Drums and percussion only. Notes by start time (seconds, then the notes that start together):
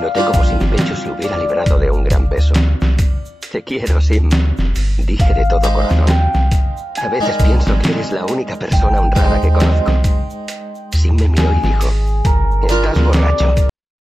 0.16 shaker
0.33 kick, closed hi-hat, triangle, shaker
0.60 snare, shaker
0.78 snare, closed hi-hat, shaker
1.05 shaker
1.22 closed hi-hat, shaker
1.49 shaker
1.66 kick, closed hi-hat, shaker
1.93 shaker
2.10 kick, closed hi-hat, shaker
2.37 shaker
2.54 snare, closed hi-hat, shaker
2.81 snare, shaker
2.99 kick, closed hi-hat, triangle, shaker
3.25 shaker
3.42 closed hi-hat, shaker
3.69 shaker
3.86 closed hi-hat, shaker
4.12 closed hi-hat, shaker
4.31 snare, closed hi-hat, shaker
4.57 snare, shaker
4.75 open hi-hat, shaker
5.01 shaker
5.19 kick, closed hi-hat, shaker
5.45 shaker
5.63 closed hi-hat, shaker
5.89 snare, shaker
6.07 snare, closed hi-hat, shaker
6.33 snare, shaker
6.51 kick, closed hi-hat, shaker
6.77 shaker
6.95 closed hi-hat, shaker
7.22 shaker
7.39 kick, closed hi-hat, triangle, shaker
7.66 snare, shaker
7.83 snare, closed hi-hat, shaker
8.10 shaker
8.28 closed hi-hat, shaker
8.54 shaker
8.72 kick, closed hi-hat, shaker
8.97 shaker
9.16 kick, closed hi-hat, shaker
9.42 shaker
9.60 snare, closed hi-hat, shaker
9.86 snare, shaker
10.04 kick, closed hi-hat, triangle, shaker
10.30 shaker
10.48 closed hi-hat, shaker
10.75 shaker
10.92 closed hi-hat, shaker
11.18 closed hi-hat, shaker
11.37 snare, closed hi-hat, shaker
11.63 snare, shaker
11.81 open hi-hat, shaker
12.07 shaker
12.25 kick, closed hi-hat, shaker
12.51 shaker
12.69 closed hi-hat, shaker
12.95 snare, shaker
13.13 snare, closed hi-hat, shaker
13.39 snare, shaker
13.57 kick, closed hi-hat, shaker